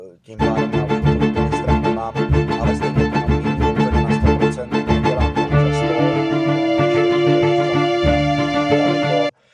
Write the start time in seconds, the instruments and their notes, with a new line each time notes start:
0.40 double bass section D2, cello section D3, viola section A3 F4, violin section A4 A5
0.56 cello section D3, viola section A3 F4, violin section A4 A5
0.72 double bass section D2, cello section D3, viola section A3 F4, violin section A4 A5
0.88 cello section D3, viola section A3 F4, violin section A4 A5
1.03 double bass section D2, cello section D3, viola section A3 F4, violin section A4 A5
1.19 cello section D3, viola section A3 F4, violin section A4 A5
1.35 double bass section D2, cello section D3, viola section A3 F4, violin section A4 A5
1.51 cello section D3, viola section A3 F4, violin section A4 A5
1.67 double bass section D2, cello section D3, viola section A3 F4, violin section A4 A5
1.83 cello section D3, viola section A3 F4, violin section A4 A5
2.16 cello section D3, viola section A3 F4, violin section A4 A5
2.30 double bass section D2, cello section D3, viola section A3 F4, violin section A4 A5
2.48 cello section D3, viola section A3 F4, violin section A4 A5
2.63 double bass section D2, cello section D3, viola section A3 F4, violin section A4 A5
2.80 cello section D3, viola section A3 F4, violin section A4 A5
2.95 double bass section D2, cello section D3, viola section A3 F4, violin section A4 A5
3.12 cello section D3, viola section A3 F4, violin section A4 A5
3.28 double bass section D2, cello section D3, viola section A3 F4, violin section A4 A5
3.44 cello section D3, viola section A3 F4, violin section A4 A5
3.58 double bass section D2, cello section D3, viola section A3 F4, violin section A4 A5
3.76 cello section D3, viola section A3 F4, violin section A4
3.80 violin section A5
3.90 double bass section D2, cello section D3, viola section A3 F4, violin section A4
3.95 violin section A5
4.07 cello section D3, viola section A3 F4, violin section A4 A5
4.22 double bass section D2, cello section D3, viola section A3 F4, violin section A4 A5
4.40 cello section D3, viola section A3 F4, violin section A4 A5
4.72 cello section D3, viola section A3 F4, violin section A4 A5
4.87 double bass section D2, cello section D3, viola section A3 F4, violin section A4 A5
5.03 cello section D3, viola section A3 F4, violin section A4 A5
5.19 double bass section D2, cello section D3, viola section A3 F4, violin section A4 A5
5.35 cello section D3, viola section A3 F4, violin section A4 A5
5.50 double bass section D2, cello section D3, french horn section D4, viola section D4 A4, violin section D5 F5
5.81 cello section D3, french horn section E4, viola section F4
5.98 cello section D3, viola section D4
6.14 cello section D3, viola section A4
6.30 cello section D3, viola section F4
6.45 cello section D3, viola section D4
6.79 cello section D3, viola section D4, french horn section F4
6.94 cello section D3, viola section A4
7.11 cello section D3, viola section F4
7.26 cello section D3, viola section D4
7.42 cello section D3, viola section A4
7.58 cello section D3, viola section F4
7.74 cello section D3, viola section D4
8.05 double bass section D2, cello section D3, french horn section D4, viola section D4
8.38 cello section D3, viola section F4
8.54 cello section D3, viola section D4
8.70 cello section D3, viola section A4
8.86 cello section D3, viola section F4
9.02 cello section D3, viola section D4